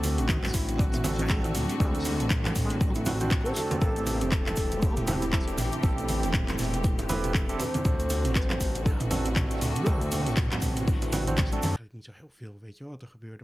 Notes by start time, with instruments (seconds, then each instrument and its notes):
Already playing: analog synth bass D2, string section D3 A3 C4 F#4, tine electric piano C4 D4 F#4 A4, bansuri A4
0.04 open hi-hat, muted conga, high conga, shaker
0.18 analog synth bass A1, handpan C4, bansuri F#4 G4, closed hi-hat, shaker
0.28 kick, clap, muted conga, shaker
0.43 handpan A3, clap, low conga, shaker
0.54 analog synth bass A1, bansuri E4, kick, open hi-hat, shaker
0.69 handpan E3, closed hi-hat, muted conga, shaker
0.79 bansuri F#4, kick, shaker
0.94 handpan E4, closed hi-hat, mid tom, muted conga, shaker
1.04 tine electric piano C4 D4 F#4 A4, open hi-hat, high conga, low conga, shaker
1.18 handpan C4, closed hi-hat, muted conga, shaker
1.29 tine electric piano C4 D4 F#4 A4, kick, clap, high conga, shaker
1.44 handpan D4, closed hi-hat, shaker
1.55 analog synth bass D2, mid tom, open hi-hat, muted conga, shaker
1.69 handpan C4, closed hi-hat, shaker
1.80 analog synth bass D2, tine electric piano C4 D4 F#4 A4, kick, muted conga, shaker
1.95 handpan A3, closed hi-hat, shaker
2.05 open hi-hat, muted conga, high conga, shaker
2.20 analog synth bass A1, handpan C4, closed hi-hat, shaker
2.30 kick, clap, mid tom, muted conga, shaker
2.45 handpan A3, clap, closed hi-hat, low conga, shaker
2.56 analog synth bass A1, kick, mid tom, open hi-hat, shaker
2.69 handpan E3, closed hi-hat, muted conga, shaker
2.81 kick, shaker
2.95 handpan E4, closed hi-hat, muted conga, shaker
3.05 tine electric piano C4 D4 F#4 B4, bansuri F#4, open hi-hat, high conga, low conga, shaker
3.20 handpan C4, tine electric piano C4 D4 F#4 C5, closed hi-hat, muted conga, shaker
3.31 kick, clap, high conga, shaker
3.45 tine electric piano C4 D4 F#4 A4, handpan D4, closed hi-hat, shaker
3.56 bansuri A4, open hi-hat, muted conga, high conga, shaker
3.71 handpan C4, closed hi-hat, high conga, shaker
3.81 analog synth bass A1, string section E3 C4 G4, tine electric piano C4 E4 G4 A4, kick, muted conga, shaker
3.96 handpan A3, closed hi-hat, shaker
4.06 open hi-hat, muted conga, high conga, shaker
4.21 analog synth bass E1, handpan C4, closed hi-hat, shaker
4.32 bansuri A4, kick, clap, muted conga, shaker
4.46 handpan A4, clap, low conga, shaker
4.56 analog synth bass E1, kick, open hi-hat, shaker
4.71 handpan E3, closed hi-hat, muted conga, shaker
4.82 bansuri A4, kick, shaker
4.86 bansuri G4
4.96 handpan E4, closed hi-hat, mid tom, muted conga, shaker
5.07 tine electric piano C4 E4 G4 A4, bansuri E4, open hi-hat, high conga, low conga, shaker
5.22 handpan C4, closed hi-hat, muted conga, shaker
5.33 tine electric piano C4 E4 G4 A4, kick, clap, high conga, shaker
5.47 handpan D4, closed hi-hat, shaker
5.58 analog synth bass A1, mid tom, open hi-hat, muted conga, shaker
5.72 handpan C4, closed hi-hat, shaker
5.83 analog synth bass A1, tine electric piano C4 E4 G4 A4, kick, muted conga, shaker
5.98 handpan A3, closed hi-hat, shaker
6.09 open hi-hat, muted conga, high conga, shaker
6.23 analog synth bass E1, handpan C4, closed hi-hat, shaker
6.33 kick, clap, mid tom, muted conga, shaker
6.48 handpan A4, clap, closed hi-hat, low conga, shaker
6.58 analog synth bass E1, mid tom, open hi-hat, shaker
6.73 handpan E3, closed hi-hat, muted conga, shaker
6.84 kick, shaker
6.99 handpan E4, closed hi-hat, muted conga, shaker
7.09 tine electric piano C4 E4 G4 B4, bansuri C5, open hi-hat, high conga, low conga, shaker
7.13 bansuri A4
7.24 handpan C4, closed hi-hat, muted conga, shaker
7.34 kick, clap, high conga, shaker
7.49 tine electric piano C4 E4 G4 A4, handpan D4, closed hi-hat, shaker
7.59 bansuri B4, open hi-hat, muted conga, high conga, shaker
7.70 bansuri C5
7.74 handpan C4, closed hi-hat, high conga, shaker
7.85 analog synth bass D2, string section D3 A3 F#4, tine electric piano C4 D4 F#4 A4, kick, muted conga, shaker
7.99 handpan A3, closed hi-hat, shaker
8.10 open hi-hat, muted conga, high conga, shaker
8.24 analog synth bass A1, handpan C4, closed hi-hat, shaker
8.34 bansuri C5, kick, clap, muted conga, shaker
8.49 handpan A4, clap, low conga, shaker
8.60 analog synth bass A1, kick, open hi-hat, shaker
8.75 handpan E3, closed hi-hat, muted conga, shaker
8.85 bansuri A4, kick, shaker
9.00 handpan E4, closed hi-hat, mid tom, muted conga, shaker
9.10 tine electric piano C4 D4 F#4 A4, bansuri F#4, open hi-hat, high conga, low conga, shaker
9.25 handpan C4, closed hi-hat, muted conga, shaker
9.36 tine electric piano C4 D4 F#4 A4, kick, clap, high conga, shaker
9.50 handpan D4, closed hi-hat, shaker
9.61 analog synth bass D2, mid tom, open hi-hat, muted conga, shaker
9.75 handpan C4, closed hi-hat, shaker
9.86 analog synth bass D2, tine electric piano C4 D4 F#4 A4, kick, muted conga, shaker
10.01 handpan A3, closed hi-hat, shaker
10.12 open hi-hat, muted conga, high conga, shaker
10.26 analog synth bass A1, handpan C4, closed hi-hat, shaker
10.37 kick, clap, mid tom, muted conga, shaker
10.52 handpan A4, clap, closed hi-hat, low conga, shaker
10.62 analog synth bass A1, kick, mid tom, open hi-hat, shaker
10.76 handpan E3, closed hi-hat, muted conga, shaker
10.88 kick, high conga, shaker
11.02 handpan E4, closed hi-hat, muted conga, shaker
11.12 tine electric piano C4 D4 F#4 B4, open hi-hat, high conga, low conga, shaker
11.27 handpan C4, tine electric piano C4 D4 F#4 C5, closed hi-hat, muted conga, shaker
11.37 kick, clap, high tom, high conga, shaker
11.52 tine electric piano C4 D4 F#4 A4, handpan D4, closed hi-hat, high tom, shaker
11.62 analog synth bass F#2, open hi-hat, mid tom, muted conga, high conga, shaker